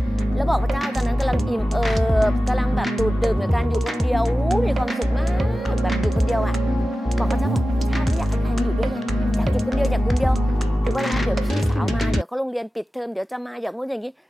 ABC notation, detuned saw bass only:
X:1
M:4/4
L:1/16
Q:1/4=118
K:Abdor
V:1 name="Detuned saw bass" clef=bass
A,,,4- A,,, z2 A,,,3 A,, z A,,,3 z | A,,,4- A,,, z2 A,,,3 A,, E,,2 C,, z2 | B,,,4- B,,, z2 B,,,3 B,, z B,,,3 z | B,,,4- B,,, z2 B,,,3 B,, z B,,,3 z |
A,,,4- A,,, z2 A,,,3 A,, z A,,,3 z | A,,,4- A,,, z2 A,,,3 A,,3 A,,,2 z |]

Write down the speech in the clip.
แล้วบอกพระเจ้าตอนนั้นกำลังอิ่มเอิบกำลังแบบดูดดื่มกับการอยู่คนเดียวมีความสุขมากแบบอยู่คนเดียวอะบอกพระเจ้าบอกพระเจ้าไม่อยากให้ใครมาอยู่ด้วยเลยอยากอยู่คนเดียวอยากคนเดียวคือพระอะไรเดี๋ยวพี่สาวมาเดี๋ยวเขาโรงเรียนปิดเทอมเดี๋ยวจะมาอย่างงู้นอย่างนี้